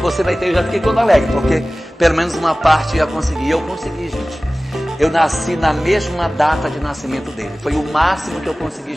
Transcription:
Already playing: C2
0.10 D5, bombo rim, high timbale, short guiro
0.24 G2 E4 G4 C5 E5, bombo rim, high conga, high timbale, long guiro
0.39 G2
0.54 G2 E4 G4 C5, bombo low, bombo rim, high conga, high timbale, short guiro
0.69 bombo rim, high conga, high timbale, short guiro
0.83 C2 E4 G4 C5 E5, bombo low, high conga, high timbale, long guiro
1.13 C2 E4 G4 C5 E5, bombo low, high conga, high timbale, long guiro
1.28 C2 E4 G4 C5 E5, bombo low, high conga, high timbale, long guiro
1.43 C2 E4 G4 C5 E5, bombo low, high conga, high timbale, long guiro
2.03 D2, bombo low, bombo rim, high conga, long guiro
2.19 high conga
2.33 D4 F4 G4 A4, bombo rim, high conga, short guiro
2.47 A4, bombo rim, short guiro
2.61 A1 D4 F4 C5 F5, bombo rim, high conga, long guiro
2.75 D5
2.90 D2 D4 F4 C5, bombo low, bombo rim, high conga, short guiro
2.95 A4
3.06 B4, bombo rim, high conga, short guiro
3.23 D2, bombo low, bombo rim, high conga, long guiro
3.35 A4
3.53 D4 F4 C5, bombo rim, high conga, short guiro
3.68 bombo rim, short guiro
3.83 A1 D4 F4 A4, bombo rim, high conga, long guiro
4.12 D2 D4 F4 C5, bombo low, bombo rim, high conga, short guiro
4.28 bombo rim, short guiro
4.42 C2, bombo low, bombo rim, high conga, long guiro
4.72 C4 E4 G4, bombo rim, high conga, short guiro
4.87 A4, bombo rim, short guiro
5.02 G2 C4 E4 G4 E5, bombo rim, high conga, long guiro
5.19 D5
5.32 C2 C4 E4 A4 C5, bombo low, bombo rim, high conga, short guiro
5.47 B4, bombo rim, high conga, short guiro
5.62 C2, bombo low, bombo rim, high conga, long guiro
5.77 C5, high conga
5.92 C4 E4 A4, bombo rim, high conga, short guiro
6.07 bombo rim, short guiro
6.21 G2 C4 E4 A4, bombo rim, high conga, long guiro
6.52 C2 C4 E4 G4, bombo low, bombo rim, high conga, short guiro
6.67 bombo rim, short guiro
6.81 D2, bombo low, bombo rim, high conga, long guiro
6.97 high conga
7.11 D4 F4 A4, bombo rim, high conga, short guiro
7.26 bombo rim, short guiro
7.41 A1 D4 F4 A4, bombo rim, high conga, long guiro
7.71 D2 D4 F4 A4, bombo low, bombo rim, high conga, short guiro
7.86 bombo rim, high conga, short guiro
8.01 D2, bombo low, bombo rim, high conga, long guiro
8.16 high conga
8.31 D4 F4 A4, bombo rim, high conga, short guiro
8.45 bombo rim, short guiro
8.61 A1 D4 F4 A4, bombo rim, high conga, long guiro

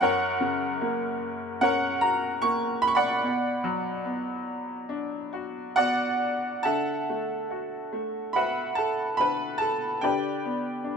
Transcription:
0.00 F#2 A#4 C#5 F#5
0.41 C#3
0.81 A#3
1.61 C#4 A#4 C#5 F#5
2.01 F#4 A#5
2.42 A#3 C#6
2.82 B5
2.88 C#6
2.95 D5 F#5 B5
3.23 B2
3.64 F#3
4.05 B3
4.89 D4
5.33 F#4
5.76 B3 F#4 D5 F#5
6.63 D3 A4 E5 F#5 A5
7.09 A3
7.51 F#4
7.93 A3
8.33 F#4 B4 E5 F#5 B5
8.75 A4 A5
9.17 D3 B4 B5
9.58 A4 A5
10.01 D3 G4 B4 D5 G5
10.45 B3
10.84 D4

